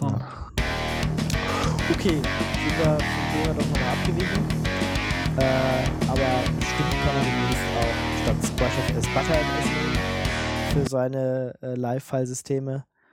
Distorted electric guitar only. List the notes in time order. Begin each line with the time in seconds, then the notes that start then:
0.59 D#2
1.04 D#2
1.19 D#2
1.34 F#2
1.64 D#2
1.80 D#2
1.94 D#2
2.09 D#2
2.24 F#2
2.54 G#2
2.70 F2
2.85 D#2
3.00 D#2
3.45 D#2
3.60 D#2
3.75 F#2
4.05 D#2
4.20 D#2
4.35 D#2
4.50 D#2
4.65 F#2
4.96 G#2
5.11 F2
5.26 D#2
5.41 D#2
5.87 D#2
6.02 D#2
6.17 F#2
6.48 D#2
6.62 B2
6.93 C#3
7.23 B2
7.53 F#2
7.84 D#2
8.29 D#2
8.44 D#2
8.58 F#2
8.89 D#2
9.04 B2
9.33 C#3
9.65 B2
9.95 F#2
10.26 D#2
10.71 D#2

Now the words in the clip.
haben. Okay, sind wir vom Thema doch nochmal abgewichen. Äh, aber bestimmt kann man demnächst auch statt SquashFS ButterFS nehmen für seine äh, Live-File-Systeme.